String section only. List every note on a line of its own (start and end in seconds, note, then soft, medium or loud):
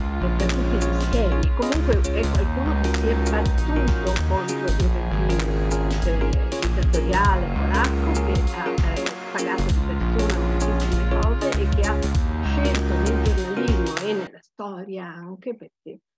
0.00 7.21 C#3 medium
0.00 2.32 G#3 medium
0.00 2.32 F4 medium
2.35 4.78 F#3 medium
2.35 4.77 D#4 medium
4.79 9.66 A#3 medium
4.79 7.22 G#4 medium
7.24 9.67 F#3 medium
7.24 9.67 F4 medium
9.69 14.27 C#3 medium
9.69 12.12 G#3 medium
9.69 12.12 F4 medium
12.14 14.27 F#3 medium
12.14 14.27 D#4 medium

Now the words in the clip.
eh, da, tutti gli schemi. Comunque è qualcuno che si è battuto contro il regime eh, dittatoriale polacco che ha eh, pagato di persona moltissime cose e che ha scelto nel giornalismo e nella storia anche, perché